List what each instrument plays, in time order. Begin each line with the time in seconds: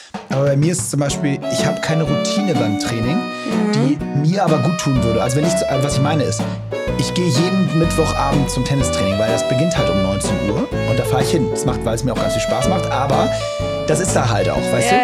0.14 snare
0.30 snare
0.46 high tom
0.62 high tom
0.79 mid tom
1.05 upright piano D2 D3
1.10 steel-string acoustic guitar D3 F#3 A3 C#4 F#4, upright piano F#4 C#5, brush sweep, kick
1.16 upright piano E5
1.42 hollow-body jazz guitar C#4, fiddle E5
1.58 steel-string acoustic guitar D3 F#3 A3 C#4 F#4, snare, hi-hat pedal
1.89 upright piano E3 A4 D5 F#5, hollow-body jazz guitar B3, fiddle D5
2.06 steel-string acoustic guitar D3 F#3 A3 C#4 F#4, hollow-body jazz guitar A3, fiddle D5, brush sweep, kick
2.38 hollow-body jazz guitar D4, fiddle F#5
2.54 steel-string acoustic guitar D3 F#3 A3 C#4 F#4, hollow-body jazz guitar D4, fiddle F#5, snare, hi-hat pedal
2.85 hollow-body jazz guitar B3, fiddle D#5, snare
2.98 upright piano B2 F#3
3.02 steel-string acoustic guitar B2 F#3 B3 D#4 F#4, upright piano D#4 B4, brush sweep, kick
3.09 upright piano F#5
3.51 steel-string acoustic guitar B2 F#3 B3 D#4 F#4, snare, hi-hat pedal
3.83 snare
3.99 steel-string acoustic guitar B2 F#3 B3 D#4 F#4, brush sweep, kick
4.32 upright piano F#6
4.47 steel-string acoustic guitar B2 F#3 B3 D#4 F#4, fiddle D#5, upright piano D#6, snare, hi-hat pedal
4.64 upright piano C#6
4.79 upright piano B5
4.95 upright bass D2, steel-string acoustic guitar D3 F#3 A3 C#4 F#4, fiddle D5, brush sweep, kick
5.26 fiddle C#5
5.42 steel-string acoustic guitar D3 F#3 A3 C#4 F#4, fiddle E5, snare, hi-hat pedal
5.74 upright piano D4 F#4 A4 C#5, fiddle D5
5.91 upright bass A1, steel-string acoustic guitar D3 F#3 A3 C#4 F#4, brush sweep, kick
6.39 steel-string acoustic guitar D3 F#3 A3 C#4 F#4, snare, hi-hat pedal
6.71 upright piano B3 D#4 F#4 A4, fiddle C#5
6.87 upright bass B1, steel-string acoustic guitar B2 F#3 B3 D#4 F#4, fiddle B4, brush sweep, kick
7.35 steel-string acoustic guitar B2 F#3 B3 D#4 F#4, fiddle D#5, snare, hi-hat pedal
7.67 fiddle D#5
7.83 upright bass F#1, steel-string acoustic guitar B2 F#3 B3 D#4 F#4, brush sweep, kick
8.31 steel-string acoustic guitar B2 F#3 B3 D#4 F#4, fiddle B4, snare, hi-hat pedal
8.79 upright bass E2, steel-string acoustic guitar E3 B3 D4 G4, fiddle D5, brush sweep, kick
9.11 fiddle E5
9.27 steel-string acoustic guitar E3 B3 D4 G4, upright piano B3 D4 E4 G4, snare, hi-hat pedal
9.76 upright bass B1, steel-string acoustic guitar E3 B3 D4 G4, fiddle D5, brush sweep, kick
10.23 steel-string acoustic guitar E3 B3 D4 G4, upright piano B3 D4 E4 F#4, fiddle C#5, snare, hi-hat pedal
10.49 fiddle A4
10.56 fiddle B4, snare
10.71 upright bass A1, steel-string acoustic guitar C#3 E3 A3 C#4 F#4, fiddle C#5, brush sweep, kick
11.05 fiddle A4
11.20 steel-string acoustic guitar C#3 E3 A3 C#4 F#4, snare, hi-hat pedal
11.51 upright piano A3 C#4 E4 F#4
11.67 upright bass E1, steel-string acoustic guitar C#3 E3 A3 C#4 F#4, brush sweep, kick
12.15 steel-string acoustic guitar C#3 E3 A3 C#4 F#4, fiddle E5, snare, hi-hat pedal
12.48 snare
12.61 upright bass A1, steel-string acoustic guitar C#3 E3 A3 C#4 A4, upright piano A3 C#4 E4 A4, fiddle D5, brush sweep, kick
12.93 fiddle C#5
13.10 steel-string acoustic guitar C#3 E3 A3 C#4 A4, fiddle E5, snare, hi-hat pedal
13.40 fiddle D5
13.59 upright bass G1, steel-string acoustic guitar C#3 E3 A3 C#4 A4, brush sweep, kick
13.91 upright piano A3 C#4 E4 F#4
14.07 upright bass A1, steel-string acoustic guitar C#3 E3 A3 C#4 A4, snare, hi-hat pedal
14.39 fiddle C#5
14.55 upright bass B1, steel-string acoustic guitar B2 F#3 B3 D4 F#4 C#5, fiddle C#5, brush sweep, kick